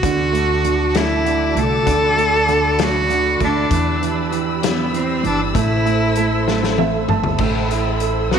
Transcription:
Already playing: cello F#4
0.03 upright bass D2, grand piano D3, string section F#4 D5 A5 D6, kick, closed hi-hat
0.33 grand piano A3, closed hi-hat
0.64 grand piano D3, closed hi-hat
0.95 grand piano A3, cello E4, snare, closed hi-hat
1.26 grand piano D3, closed hi-hat
1.55 upright bass C2, grand piano A3, cello A4, closed hi-hat
1.86 upright bass D2, grand piano D3, string section B5, kick, closed hi-hat
2.16 grand piano A3, closed hi-hat
2.48 grand piano D3, closed hi-hat
2.78 grand piano A3, snare, closed hi-hat
2.83 cello F#4
3.10 grand piano D3, closed hi-hat
3.40 upright bass D2, grand piano A3, cello D4, kick, closed hi-hat
3.71 upright bass E2, grand piano E3, string section G4 E6, kick, closed hi-hat
4.02 grand piano E3, closed hi-hat
4.31 grand piano E3, closed hi-hat
4.62 grand piano E3, cello B3, snare, closed hi-hat
4.92 grand piano E3, cello C4, closed hi-hat
5.24 upright bass G1, grand piano E3, cello D4, closed hi-hat
5.54 upright bass A1, grand piano A3, cello E4, string section A4 C5, kick, closed hi-hat
5.85 grand piano A3, closed hi-hat
6.15 grand piano A3, closed hi-hat
6.48 grand piano A3, snare
6.64 snare
6.78 grand piano A3 E5, high tom
7.08 upright bass G1, grand piano A3 A5, mid tom
7.24 floor tom
7.38 upright bass A1, grand piano A3, string section A4 C5 B5 E6, kick, crash
7.71 grand piano E4, closed hi-hat
8.00 grand piano A4, closed hi-hat
8.30 upright bass B1, grand piano B3, string section F#4 B4 A5 D#6, cello F#4, snare

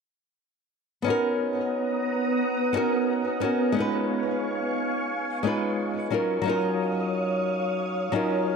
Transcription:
1.02 nylon-string guitar B3 C#4
1.06 string machine B3 F#5 A#5 D#6, nylon-string guitar D#4 F#4 A#4
2.73 nylon-string guitar B3 C#4 D#4 F#4
2.77 nylon-string guitar A#4
3.40 nylon-string guitar B3 C#4 D#4 F#4
3.44 nylon-string guitar A#4
3.72 nylon-string guitar G#3 C#4, string machine F5 G#5 C#6
3.76 nylon-string guitar D#4 F4 B4
5.43 nylon-string guitar G#3 C#4 D#4 F4
5.47 nylon-string guitar B4
6.10 nylon-string guitar F#3 C#4 D#4 F4 A#4, string machine C#5 F5 D#6
6.42 nylon-string guitar F#3 C#4 D#4
6.48 nylon-string guitar F4 A#4
8.12 nylon-string guitar F#3 C#4 D#4 F4 A#4

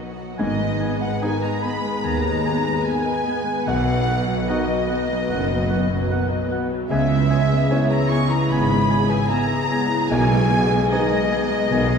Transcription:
Already playing: cello section B2, harp B2 F#3 B3 D#4, grand piano F#3 D#4 F#4, viola section F#3, violin section F#4 F#5
0.00 viola section B3
0.38 double bass section G#1, grand piano G#2, harp G#2, cello section G#2, viola section D#3 B4, french horn section B3 G#4, clarinet B3, violin section D#5, flute D#5, oboe G#5
0.60 viola section G#3, harp B3
0.80 clarinet B3, viola section B3, harp D#4, oboe G#5
1.00 viola section G#3, harp B4, violin section F#5, flute F#5
1.21 viola section D#3, grand piano B3 D#4 G#4, clarinet B3, violin section G#5, flute G#5, harp G#5, oboe G#5
1.42 viola section G#3, harp D#5, violin section A#5, flute A#5
1.62 viola section B3, clarinet B3, harp G#4, oboe G#5, flute B5, violin section B5
1.82 viola section G#3, harp B3
2.03 double bass section D#2, cello section D#2, harp D#3, viola section D#3, clarinet B3, oboe G#5, flute A#5, violin section A#5
2.23 viola section G#3, harp B3
2.44 viola section B3, clarinet B3, harp D#4, oboe G#5
2.64 viola section G#3, harp B4
2.84 viola section D#3, clarinet B3, harp G#5, violin section G#5, flute G#5, oboe G#5
3.05 viola section G#3, harp D#5
3.25 clarinet B3, viola section B3, harp G#4, oboe G#5
3.45 viola section G#3, harp B3
3.66 double bass section B1, grand piano B1, harp B2, cello section B2, viola section D#3, clarinet B3, french horn section F#4, violin section F#5, flute F#5, oboe F#5
3.87 viola section F#3, harp B3
4.07 viola section B3, clarinet B3, harp D#4, oboe F#5
4.28 viola section F#3, harp B4
4.47 viola section D#3, grand piano B3 D#4 F#4, clarinet B3, flute D#5, violin section D#5, harp F#5, oboe F#5
4.68 viola section F#3, harp D#5
4.89 viola section B3, clarinet B3, harp F#4, oboe F#5
5.10 viola section F#3, harp B3
5.29 double bass section F#1, cello section F#2, viola section D#3, harp F#3, clarinet B3, oboe F#5
5.50 viola section F#3, harp B3
5.69 viola section B3, clarinet B3, harp D#4, oboe F#5
5.88 viola section F#3, harp B4
6.09 viola section D#3, clarinet B3, harp F#5, oboe F#5
6.29 viola section F#3, harp D#5
6.48 viola section B3, clarinet B3, harp F#4, oboe F#5
6.70 viola section F#3, harp B3
6.89 double bass section C#2, grand piano C#2, harp C#3, viola section C#3 G#4, cello section C#3, french horn section B3 G#4, clarinet B3, violin section E5, flute E5, oboe G#5
7.09 viola section E3, harp B3
7.30 viola section G#3, clarinet B3, harp C#4, oboe G#5
7.51 viola section B3, harp B4
7.70 viola section G#3, grand piano B3 C#4 E4, clarinet B3, harp E5, oboe G#5
7.90 viola section E3, harp C#5, flute A#5, violin section A#5
8.09 viola section C#3, clarinet B3, harp E4, oboe G#5, flute C#6, violin section C#6
8.30 viola section E3, harp B3, violin section A#5, flute A#5
8.48 double bass section G#1, cello section G#2, viola section G#3, harp G#3, clarinet B3, oboe G#5, flute B5, violin section B5
8.69 harp B3, viola section B3
8.88 viola section G#3, harp C#4, oboe G#5
8.92 clarinet B3
9.08 viola section E3, harp B4, violin section G#5, flute G#5
9.28 viola section C#3, clarinet B3, harp E5, oboe G#5, flute A#5, violin section A#5
9.49 viola section E3, harp C#5
9.69 viola section G#3, clarinet B3, harp E4, oboe G#5
9.89 harp B3, viola section B3
10.09 double bass section B1, grand piano B1, harp B2, cello section B2, viola section D#3, clarinet B3, flute G#5, violin section G#5, oboe G#5
10.29 viola section G#3, harp B3
10.49 viola section B3, clarinet B3, harp D#4, oboe G#5
10.70 viola section G#3, harp B4
10.90 viola section D#3, grand piano B3 D#4 G#4, clarinet B3, flute D#5, violin section D#5, harp G#5, oboe G#5
11.10 viola section G#3, harp D#5
11.30 viola section B3, clarinet B3, harp G#4, oboe G#5
11.50 viola section G#3, harp B3
11.69 double bass section B1, harp B2, cello section B2, viola section D#3, clarinet B3, oboe G#5
11.89 harp G#3, viola section G#3

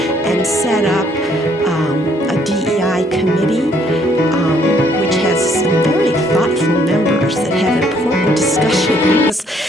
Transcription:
Already playing: bassoon E2, string section D#4 G#4, marimba E4, grand piano B4
0.09 marimba C#5, grand piano G#5
0.17 alto flute G#4
0.23 cello G#3, marimba G#4, grand piano E5
0.39 marimba B4, grand piano E5
0.47 alto flute G#4
0.54 marimba G#4, grand piano G#4
0.69 cello B3, marimba G#4, grand piano G#5
0.79 alto flute G#4
0.84 cello E3, marimba B4, grand piano B4
0.99 marimba D#4, grand piano C#5
1.10 alto flute G#4, marimba C#5
1.15 cello C#4, grand piano G#4
1.29 cello D#3, marimba G#4, grand piano E5
1.42 cello E3, alto flute G#4, marimba B4, grand piano B4
1.60 cello C#4, marimba G#4, grand piano G#4
1.73 cello E3, marimba D#4, alto flute G#4, grand piano B4
1.90 marimba C#4, grand piano C#5
2.04 cello D#3, marimba E4, alto flute G#4, grand piano D#5
2.20 cello B3, marimba C#4, grand piano C#5
2.35 cello C#3, marimba E4, alto flute G#4, grand piano B4
2.51 marimba C#5, grand piano G#5
2.66 cello G#3, marimba G#4, grand piano E5
2.81 bassoon E2, string section C#4 B4, marimba G#4, alto flute B4, grand piano E5
2.96 marimba F#4, grand piano G#4
3.11 cello G#3, marimba F#4, alto flute B4, grand piano F#5
3.26 cello E3, marimba G#4, grand piano B4
3.42 cello D#3, marimba D#4, alto flute B4, grand piano C#5
3.57 cello B3, grand piano G#4, marimba B4
3.72 cello D#3, marimba F#4, alto flute B4, grand piano E5
3.87 cello E3, marimba G#4, grand piano B4
4.02 cello B3, marimba F#4, grand piano G#4
4.07 alto flute B4
4.18 cello E3, marimba D#4, grand piano B4
4.33 marimba C#4, grand piano C#5
4.38 alto flute B4
4.48 cello D#3, marimba E4, grand piano D#5
4.63 cello G#3, marimba C#4, grand piano C#5
4.69 alto flute B4
4.78 cello C#3, marimba E4, grand piano B4
4.93 cello G#3, marimba B4, grand piano F#5
5.00 alto flute B4
5.08 cello F#3, marimba F#4, grand piano E5
5.24 marimba G#4, grand piano E5
5.31 alto flute B4
5.39 marimba F#4, grand piano G#4
5.54 cello G#3, marimba F#4, grand piano F#5
5.62 alto flute B4
5.69 cello E3, marimba G#4, grand piano B4
5.84 cello D#3, marimba D#4, grand piano C#5
5.94 alto flute B4
5.99 cello B3, grand piano G#4, marimba B4
6.14 cello D#3, marimba F#4, grand piano E5
6.26 cello E3, alto flute B4, grand piano B4
6.30 marimba G#4
6.45 cello B3, marimba F#4, grand piano G#4
6.57 cello E3, marimba D#4, alto flute B4, grand piano B4
6.75 marimba C#4, grand piano C#5
6.88 cello D#3, marimba E4, alto flute B4, grand piano D#5
7.06 cello G#3, marimba C#4, grand piano C#5
7.19 cello C#3, marimba E4, alto flute B4, grand piano B4
7.36 cello G#3, marimba B4, grand piano F#5
7.51 cello F#3, marimba F#4, grand piano E5
7.66 bassoon E2, cello B3, string section D#4 A4, alto flute A4, marimba B4, grand piano F#5
7.81 cello C#4, grand piano A4, marimba A4
7.96 cello B3, marimba A4, alto flute A4, grand piano A5
8.11 cello F#3, grand piano B4, marimba B4
8.26 cello D#3, marimba D#4, alto flute A4, grand piano C#5
8.41 cello C#4, grand piano A4, marimba C#5
8.56 cello D#3, marimba A4, alto flute A4, grand piano F#5
8.71 cello F#3, grand piano B4, marimba B4
8.87 cello C#4, grand piano A4, marimba A4, alto flute A4
9.02 cello F#3, marimba D#4, grand piano B4
9.16 marimba C#4, grand piano C#5
9.22 alto flute A4

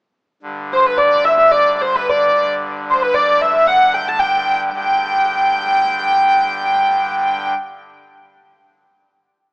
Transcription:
0.43 pipe organ G2 D3
0.73 hurdy-gurdy C5
0.80 hurdy-gurdy C5
0.86 hurdy-gurdy B4
0.98 hurdy-gurdy D5
1.24 hurdy-gurdy E5
1.37 hurdy-gurdy E5
1.52 hurdy-gurdy D5
1.76 hurdy-gurdy D5
1.81 hurdy-gurdy C5
1.96 hurdy-gurdy B4
2.10 hurdy-gurdy D5
2.90 hurdy-gurdy C5
3.02 hurdy-gurdy B4
3.14 hurdy-gurdy D5
3.41 hurdy-gurdy E5
3.54 hurdy-gurdy E5
3.67 hurdy-gurdy F#5
3.94 hurdy-gurdy G5
4.08 hurdy-gurdy A5
4.20 hurdy-gurdy G5
4.73 pipe organ G2 D3, hurdy-gurdy G5

